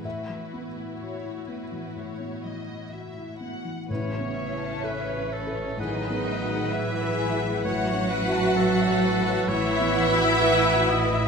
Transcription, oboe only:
X:1
M:4/4
L:1/8
Q:1/4=64
K:Alyd
V:1 name="Oboe"
z8 | c2 B A B4 | c B A2 c z B d |]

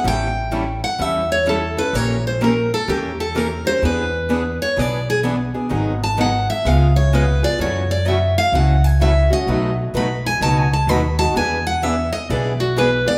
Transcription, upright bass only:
X:1
M:4/4
L:1/8
Q:"Swing" 1/4=127
K:Emix
V:1 name="Upright bass" clef=bass
A,,,4 E,,4 | ^A,,,4 E,,4 | E,,4 B,,,4 | G,,,4 C,,4 |
F,,4 C,,4 | B,,,2 B,,,2 C,,2 ^D,,2 | E,,4 B,,,4 |]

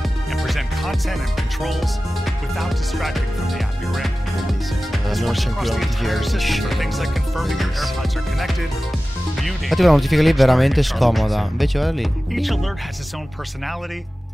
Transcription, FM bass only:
X:1
M:4/4
L:1/8
Q:1/4=135
K:Fm
V:1 name="FM bass" clef=bass
z E,, z E,, z E,,, z D,, | z F,, z F,, z F,,, z F,, | z F,, z F,, z F,,, z F,, | z D,, z D,, z A,,, z D,, |
z C,, z C,, z G,,, z B,,, | z F,, z F,, z F,,, z F,, | z F,, z F,, z F,,, z F,, | F,, z6 z |]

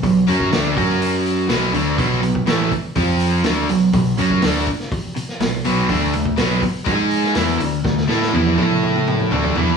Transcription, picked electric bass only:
X:1
M:4/4
L:1/8
Q:1/4=123
K:Bdor
V:1 name="Picked electric bass" clef=bass
B,,, F,, D,, F,,3 B,,, D,, | B,,, B,,, A,,, z =F,,2 D,, B,,, | B,,, F,, D,, z3 B,,, B,,, | D,, D,, B,,, z G,,2 E,, D,, |
D,, A,, E,, A,,3 D,, E,, |]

